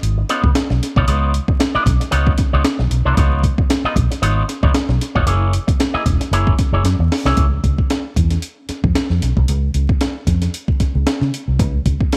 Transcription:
0.03 fingered electric bass G#1, closed hi-hat
0.18 muted clean electric guitar stroke
0.29 clean electric guitar B3 D#4 F4 C#5, snare, closed hi-hat
0.44 fingered electric bass C#2, muted clean electric guitar stroke, kick
0.55 muted clean electric guitar stroke, snare, closed hi-hat
0.70 fingered electric bass B1, muted clean electric guitar stroke, snare
0.83 snare, closed hi-hat
0.96 fingered electric bass C2, clean electric guitar B3 D#4 F4 C#5, kick
1.07 fingered electric bass C#2, clean electric guitar B3 D#4 F4 C#5, closed hi-hat
1.34 closed hi-hat
1.48 muted clean electric guitar stroke, kick
1.60 muted clean electric guitar stroke, snare, closed hi-hat
1.75 clean electric guitar B3 D#4 F4 D#5, muted fingered electric bass stroke
1.86 fingered electric bass B1, muted clean electric guitar stroke, kick, snare, closed hi-hat
2.00 muted clean electric guitar stroke, snare, closed hi-hat
2.11 fingered electric bass C#2, clean electric guitar B3 D#4 F4 C#5, closed hi-hat
2.27 kick
2.38 muted clean electric guitar stroke, kick, snare, closed hi-hat
2.53 fingered electric bass C#2, clean electric guitar B3 D#4 F4 C#5
2.64 muted clean electric guitar stroke, snare, closed hi-hat
2.79 fingered electric bass B1, muted clean electric guitar stroke, snare
2.91 fingered electric bass B1, closed hi-hat
3.05 fingered electric bass C2, clean electric guitar B3 D#4 F4 C#5
3.17 fingered electric bass C#2, clean electric guitar B3 D#4 F4 C#5, kick, closed hi-hat
3.44 kick, closed hi-hat
3.58 muted clean electric guitar stroke, kick
3.69 muted clean electric guitar stroke, snare, closed hi-hat
3.84 clean electric guitar B3 D#4 F4 D#5, muted fingered electric bass stroke
3.96 fingered electric bass B1, muted clean electric guitar stroke, kick, closed hi-hat
4.11 muted clean electric guitar stroke, snare, closed hi-hat
4.22 fingered electric bass G#1, clean electric guitar B3 D#4 F4 C#5, closed hi-hat
4.49 muted clean electric guitar stroke, snare, closed hi-hat
4.63 fingered electric bass C#2, clean electric guitar B3 D#4 F4 C#5, kick
4.74 muted fingered electric bass stroke, snare, closed hi-hat
4.89 fingered electric bass B1, muted clean electric guitar stroke, snare
5.01 snare, closed hi-hat
5.15 fingered electric bass F1, clean electric guitar B3 D#4 F4 C#5, kick
5.26 fingered electric bass F#1, clean electric guitar A#3 E4 G#4 C#5, closed hi-hat
5.53 closed hi-hat
5.67 muted clean electric guitar stroke, kick, closed hi-hat
5.80 muted clean electric guitar stroke, snare, closed hi-hat
5.94 clean electric guitar A#3 E4 G#4 D#5, muted fingered electric bass stroke
6.06 fingered electric bass E1, muted clean electric guitar stroke, kick, snare, closed hi-hat
6.20 muted clean electric guitar stroke, snare, closed hi-hat
6.31 fingered electric bass F#1, clean electric guitar A#3 E4 G#4 C#5, closed hi-hat
6.47 kick
6.59 kick, snare, closed hi-hat
6.72 fingered electric bass F#1, clean electric guitar A#3 E4 G#4 C#5
6.84 fingered electric bass F#2, muted clean electric guitar stroke, snare, closed hi-hat
6.99 fingered electric bass E2, muted clean electric guitar stroke
7.12 snare, open hi-hat
7.25 fingered electric bass C2, clean electric guitar A#3 E4 G#4 C#5, snare
7.37 fingered electric bass C#2, kick, closed hi-hat
7.64 fingered electric bass C#2, kick, closed hi-hat
7.78 kick
7.90 snare, closed hi-hat
8.16 fingered electric bass E2, kick, closed hi-hat
8.30 snare, closed hi-hat
8.42 closed hi-hat
8.69 muted fingered electric bass stroke, snare, closed hi-hat
8.84 fingered electric bass F2, kick
8.95 snare, closed hi-hat
9.10 fingered electric bass F2, snare
9.22 fingered electric bass B1, snare, closed hi-hat
9.37 fingered electric bass C2, kick
9.48 fingered electric bass C#2, closed hi-hat
9.74 fingered electric bass C#2, closed hi-hat
9.89 kick
10.01 snare, closed hi-hat
10.27 fingered electric bass F2, kick, snare, closed hi-hat
10.42 snare, closed hi-hat
10.54 closed hi-hat
10.68 kick
10.80 muted fingered electric bass stroke, kick, snare, closed hi-hat
10.95 fingered electric bass C#2
11.07 snare, closed hi-hat
11.21 fingered electric bass C#3, snare
11.34 closed hi-hat
11.48 fingered electric bass C2
11.59 fingered electric bass C#2, kick, closed hi-hat
11.86 fingered electric bass C#2, kick, closed hi-hat
12.01 kick
12.12 snare, closed hi-hat

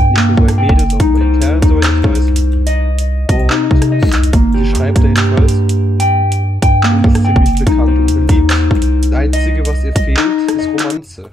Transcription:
Already playing: 808-style bass G2, clean electric guitar G5
0.17 clean electric guitar A#3, clap
0.37 808-style bass G2, kick
0.48 cross-stick, closed hi-hat
0.58 clean electric guitar G5
0.69 808-style bass F#1, kick
0.79 closed hi-hat
0.90 closed hi-hat
1.00 808-style bass C2, clean electric guitar D#4, kick, closed hi-hat
1.21 clean electric guitar C5
1.42 808-style bass D#2, closed hi-hat
1.53 808-style bass C2
1.62 808-style bass D#2, clean electric guitar D#4, kick, closed hi-hat
1.83 clean electric guitar C5, clap, closed hi-hat
2.04 808-style bass C2, kick
2.15 closed hi-hat
2.36 closed hi-hat
2.67 clean electric guitar D#5, closed hi-hat
2.98 closed hi-hat
3.29 808-style bass C2, clean electric guitar D#5, kick, closed hi-hat
3.50 clean electric guitar D#4, clap
3.71 808-style bass C3, kick
3.82 cross-stick, closed hi-hat
3.92 clean electric guitar D#5
4.03 808-style bass C2, kick
4.12 clap, closed hi-hat
4.24 closed hi-hat
4.33 808-style bass G1, clean electric guitar A#3, kick, closed hi-hat
4.54 clean electric guitar G4
4.75 808-style bass G2, closed hi-hat
4.96 808-style bass G2, clean electric guitar A#3, kick, closed hi-hat
5.17 clean electric guitar G4, clap, closed hi-hat
5.37 808-style bass G2, kick
5.48 closed hi-hat
5.69 closed hi-hat
6.00 clean electric guitar G5, closed hi-hat
6.32 closed hi-hat
6.62 808-style bass G2, clean electric guitar G5, kick, closed hi-hat
6.83 clean electric guitar A#3, clap
7.04 808-style bass G2, kick
7.15 cross-stick, closed hi-hat
7.25 clean electric guitar G5
7.36 808-style bass F#1, kick
7.46 closed hi-hat
7.57 closed hi-hat
7.67 808-style bass C2, clean electric guitar D#4, kick, closed hi-hat
7.88 clean electric guitar C5
8.08 808-style bass D#2, closed hi-hat
8.19 808-style bass C2
8.29 808-style bass D#2, clean electric guitar D#4, kick, closed hi-hat
8.50 clean electric guitar C5, clap, closed hi-hat
8.71 808-style bass C2, kick
8.82 closed hi-hat
9.03 closed hi-hat
9.33 clean electric guitar D#5, closed hi-hat
9.65 closed hi-hat
9.95 808-style bass C2, clean electric guitar D#5, kick, closed hi-hat
10.17 clean electric guitar D#4, clap
10.48 cross-stick, closed hi-hat
10.59 clean electric guitar D#5
10.79 clap, closed hi-hat
10.90 closed hi-hat

